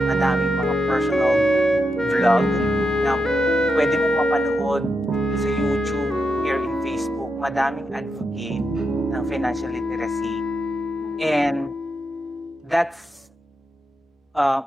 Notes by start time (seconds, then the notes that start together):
Already playing: C#2 C#3 A#4
0.12 F#3
0.38 A#3
0.63 C#4 G#4
0.88 D#4
1.11 F#4 C#5
1.33 D#4
1.55 F#4
1.77 C#4
1.97 A#3 A#4
2.19 F#3
2.38 C#2 G#4
2.60 G#2
2.82 G#3
3.03 A#3
3.25 C#4 B4
3.47 E4
3.68 C#4 A#4
3.91 A#3
4.14 C#4
4.37 A#3
4.59 G#3
4.84 G#2
5.08 C#2 G#4
5.34 G#3
5.58 G#2
5.84 A#3
6.11 C#4 F#4
6.38 E4
6.66 C#4 E4
6.93 A#3
7.25 C#4
7.56 A#3
7.89 G#3
8.21 G#2
8.50 C#2 E4
8.59 G#2
8.69 E3
8.79 G#3
8.88 C#4
8.97 D#4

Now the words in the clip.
madaming mga personal vlog na pwede mong mapanood sa YouTube, here in Facebook, madaming advocate ng financial literacy. Mm-hmm. And that's uh,